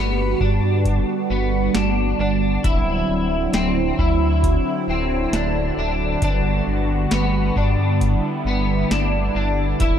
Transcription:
Already playing: G1 D3 G3 B3 F#4
0.40 G2 D4, kick
0.85 kick, closed hi-hat
1.30 G1 B3
1.75 G1 D4, snare, closed hi-hat
2.19 G1 D4
2.63 D1 F#3 C4 E4, kick, closed hi-hat
3.09 D1
3.53 D1 C4, snare, closed hi-hat
3.99 D2 E4, kick
4.44 kick, closed hi-hat
4.88 D1 C4
5.32 D1 D4, snare, closed hi-hat
5.77 D1 D4
6.20 G1 G3 B3 D4 F#4, kick, closed hi-hat
6.67 G1
7.11 G1 B3, snare, closed hi-hat
7.56 G2 D4, kick
7.99 E4, kick, closed hi-hat
8.45 G1 B3
8.91 G1 D4, snare, closed hi-hat
9.35 G1 D4
9.79 D1 F#3 C4 E4, kick, closed hi-hat

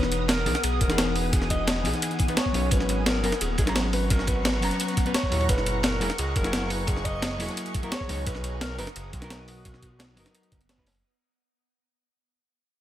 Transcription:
Already playing: E1 E3 B3 D#4 B4 C#5 G#5 D#6
0.03 snare, ride
0.12 closed hi-hat, ride
0.28 A#4, snare, closed hi-hat, ride
0.45 B1 E3 B3 D#4 G#4, open hi-hat, ride
0.55 snare, closed hi-hat
0.64 B1 G#4, closed hi-hat, ride
0.81 E1 A#4, kick, closed hi-hat, ride
0.87 E3 B3 D#4, snare, closed hi-hat
0.92 G#4
0.98 snare, closed hi-hat, ride
1.15 B4, open hi-hat, ride
1.33 E1 G#4, kick, closed hi-hat, ride
1.41 snare
1.50 D#5, kick, closed hi-hat, ride
1.67 snare, closed hi-hat, ride
1.83 B1 E3 B3 D#4, open hi-hat, ride
1.87 G#4
1.94 snare, closed hi-hat
2.02 closed hi-hat, ride
2.11 closed hi-hat
2.19 kick, closed hi-hat, ride
2.27 E3 B3 D#4 B4, closed hi-hat, ride
2.37 C#5, snare, closed hi-hat, ride
2.46 kick
2.52 B1 F#3 B3 C#4, open hi-hat, ride
2.56 C#5
2.71 G#1 B4 F#5 A#5 C#6, kick, closed hi-hat, ride
2.80 snare, ride
2.89 closed hi-hat, ride
3.06 A#4, snare, closed hi-hat, ride
3.23 F#1 F#3 B3 C#4 A#4, open hi-hat, ride
3.32 snare, closed hi-hat
3.41 D#1 G#4, closed hi-hat, ride
3.58 G#1 G#4, kick, closed hi-hat, ride
3.65 F#3 B3 C#4, snare, closed hi-hat
3.69 A#5
3.75 snare, closed hi-hat, ride
3.93 B4, open hi-hat, ride
4.10 G#1 A#4, kick, closed hi-hat, ride
4.19 snare
4.27 B4, kick, closed hi-hat, ride
4.45 snare, closed hi-hat, ride
4.60 F#1 F#3 B3 C#4, open hi-hat, ride
4.64 A#5
4.71 snare, closed hi-hat
4.80 closed hi-hat, ride
4.88 closed hi-hat
4.97 kick, closed hi-hat, ride
5.05 F#3 B3 C#4 B4, closed hi-hat, ride
5.14 C#5, snare, closed hi-hat, ride
5.23 kick
5.30 D#2 A#2 F#3 E4, open hi-hat, ride
5.34 C#5
5.41 ride
5.49 F#1 G#4 B4 C#6, kick, closed hi-hat, ride
5.58 snare, ride
5.66 closed hi-hat, ride
5.83 A#4, snare, closed hi-hat, ride
6.00 E1 F#3 A#3 E4 G#4, open hi-hat, ride
6.10 snare, closed hi-hat
6.18 C#2 G#4, closed hi-hat, ride
6.36 F#1 A#4, kick, closed hi-hat, ride
6.42 F#3 A#3 E4, snare, closed hi-hat
6.46 G#4
6.53 snare, closed hi-hat, ride
6.70 B4, open hi-hat, ride
6.87 F#1 G#4, kick, closed hi-hat, ride
6.96 snare
7.05 D#5, kick, closed hi-hat, ride
7.22 snare, closed hi-hat, ride
7.38 E1 F#3 A#3 E4, open hi-hat, ride
7.42 G#4
7.49 snare, closed hi-hat
7.57 closed hi-hat, ride
7.66 closed hi-hat
7.74 kick, closed hi-hat, ride
7.82 F#3 A#3 E4 A#4, closed hi-hat, ride
7.92 C#5, snare, closed hi-hat, ride
8.01 kick
8.07 C#2 F#3 B3 D#4, open hi-hat, ride
8.11 C#5
8.26 B1 B3 B4 D#6, kick, closed hi-hat, ride
8.34 snare, ride
8.44 closed hi-hat, ride
8.61 A#4, snare, closed hi-hat, ride
8.78 F#1 F#3 B3 D#4 A#4 B4, open hi-hat
8.87 snare, closed hi-hat
8.96 F#1 F#4, closed hi-hat, ride
9.13 B1, kick, closed hi-hat, ride
9.20 F#3 B3 D#4, snare, closed hi-hat
9.24 A#4
9.30 snare, closed hi-hat, ride
9.48 open hi-hat, ride
9.65 B1, kick, closed hi-hat, ride
9.74 snare
9.83 kick, closed hi-hat, ride
9.99 snare, closed hi-hat, ride
10.15 F#1 F#3 B3 D#4, open hi-hat, ride
10.19 A#4
10.26 snare, closed hi-hat
10.35 closed hi-hat, ride
10.43 closed hi-hat
10.52 F#1, kick, closed hi-hat, ride
10.61 closed hi-hat, ride
10.69 snare, closed hi-hat, ride
10.77 F#3 B3 D#4 B4, kick
10.87 F#1, snare, open hi-hat, ride
10.95 ride

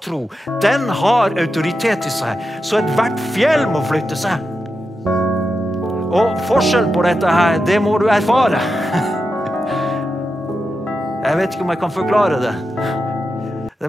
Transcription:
0.47 C#4 C#5
1.24 E4 G#4
1.62 E5
2.01 E5
2.78 A3 F#5
3.55 C#4 A4 E5
5.05 F#3 C#5
5.82 F#4 A4
6.18 E5
6.56 F#3 D#4 A4 D#5
7.33 G#3 C5
8.14 D#4 G#4
8.32 C#5
8.54 D#5
8.74 E5
8.93 F#5
9.13 E5
9.32 C#5
9.54 D#5
9.70 C#4 C#5
10.48 E4 G#4
10.87 E5
11.25 E5
12.01 A3 F#5
12.77 C#4 A4 E5

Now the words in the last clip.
tro, den har autoritet i seg. Så ethvert fjell må flytte seg. Og forskjellen på dette her, det må du erfare. Jeg vet ikke om jeg kan forklare det. Det